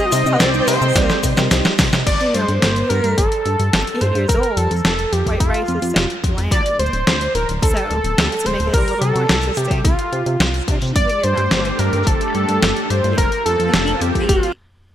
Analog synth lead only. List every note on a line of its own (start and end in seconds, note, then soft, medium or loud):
0.00 0.41 D#5 loud
0.40 0.67 D5 loud
0.67 1.19 C5 medium
2.06 2.35 D5 loud
2.34 2.89 C5 loud
2.89 3.15 A#4 loud
3.17 4.02 A4 loud
4.01 4.28 C5 loud
4.28 4.58 A#4 loud
4.56 4.84 A4 medium
4.84 5.14 A4 medium
5.12 5.40 G4 medium
5.40 6.19 F4 medium
6.52 6.77 D5 loud
6.79 7.05 C5 loud
7.07 7.33 C5 loud
7.35 7.47 A#4 loud
7.63 8.47 A4 loud
8.46 8.73 C5 loud
8.74 8.99 A#4 loud
9.01 9.58 A4 loud
9.57 9.84 G4 medium
9.84 10.64 F4 medium
10.95 11.25 D5 loud
11.23 11.80 C5 loud
11.79 12.08 A#4 loud
12.07 12.91 A4 loud
12.90 13.17 C5 loud
13.18 13.44 A#4 loud
13.46 14.02 A4 loud
14.01 14.28 G4 medium
14.29 14.53 F4 medium